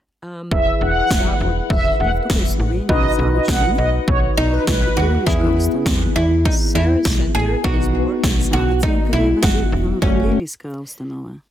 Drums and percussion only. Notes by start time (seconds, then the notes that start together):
0.51 kick
1.11 kick, snare
1.70 kick
2.30 kick, snare
2.89 kick
3.48 kick, snare
4.08 kick
4.67 kick, snare
5.27 kick
5.86 kick, snare
6.45 kick
7.05 kick, snare
7.64 kick
8.24 kick, snare
8.83 kick
9.43 kick, snare
10.02 kick